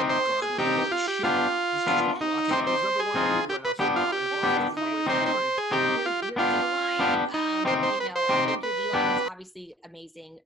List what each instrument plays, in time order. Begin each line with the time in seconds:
Already playing: clean electric guitar C4 D#4 G4
0.09 transistor combo organ C5
0.42 transistor combo organ G#4
0.58 clean electric guitar C4 D#4 G4, transistor combo organ G4
0.91 transistor combo organ F4
1.08 transistor combo organ G4
1.23 clean electric guitar B3 D4 G4, transistor combo organ F4
1.87 clean electric guitar B3 D4 F4
2.21 transistor combo organ D#4
2.51 clean electric guitar C4 D#4 G4, transistor combo organ C5
2.67 transistor combo organ C5
3.00 transistor combo organ G#4
3.15 clean electric guitar C4 D#4 F4
3.49 transistor combo organ G4
3.65 transistor combo organ B4
3.79 clean electric guitar B3 D4 G4, transistor combo organ G4
3.96 transistor combo organ F4
4.12 transistor combo organ G4
4.43 clean electric guitar B3 D4 G4
4.77 transistor combo organ D#4
5.07 clean electric guitar C4 D#4 G4, transistor combo organ C5
5.26 transistor combo organ C5
5.58 transistor combo organ G#4
5.71 clean electric guitar C4 D#4 G4, transistor combo organ G4
6.06 transistor combo organ F4
6.22 transistor combo organ G4
6.36 clean electric guitar B3 D4 G4, transistor combo organ F4
6.99 clean electric guitar B3 D4 G4
7.34 transistor combo organ D#4
7.65 clean electric guitar C4 D#4 G4, transistor combo organ C5
7.83 transistor combo organ C5
8.00 transistor combo organ B4
8.16 transistor combo organ C5
8.29 clean electric guitar C4 D#4 G4
8.48 transistor combo organ C5
8.63 transistor combo organ B4
8.93 clean electric guitar B3 D4 G4